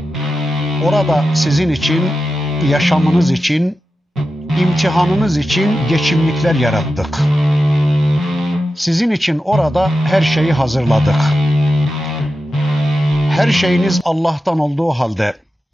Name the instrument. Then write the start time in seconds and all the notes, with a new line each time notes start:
distorted electric guitar
0.15 D2
1.15 D#2
1.49 D2
1.82 D2
2.82 F2
4.17 D2
4.49 D#2
5.17 D2
5.50 D2
6.50 D#2
6.83 D2
7.18 D2
8.18 F2
9.53 D2
9.85 D#2
10.53 D2
10.86 D2
11.86 D#2
12.20 D2
12.53 D2
13.53 F2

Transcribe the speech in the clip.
Orada sizin için, yaşamınız için, imtihanınız için geçimlikler yarattık. Sizin için orada her şeyi hazırladık. Her şeyiniz Allah'tan olduğu halde